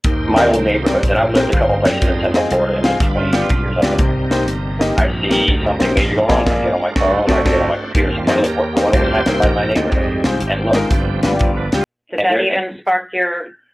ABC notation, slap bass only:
X:1
M:4/4
L:1/8
Q:"Swing" 1/4=122
K:Eb
V:1 name="Slap bass" clef=bass
E,,2 C,,2 B,,,2 G,,, _G,, | F,,2 C,,2 G,,,2 =B,,, _D,, | C,,2 G,,,2 B,,,2 D,, _C,, | B,,, B,,, B,,, z D,, D,, D,, z |
E,, F,, E,,2 D,, C,, B,,, D,, | F,, C,, A,,,2 G,,, A,,, G,,, _D,, |]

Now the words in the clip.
my old neighborhoods? And I've lived a couple of places in Central Florida in the 23 years I've been here. I see something major going on. I get on my phone. I get on my computer. So I Look, what, I wonder what's happened by my neighborhood. And look. Did And that there- even spark your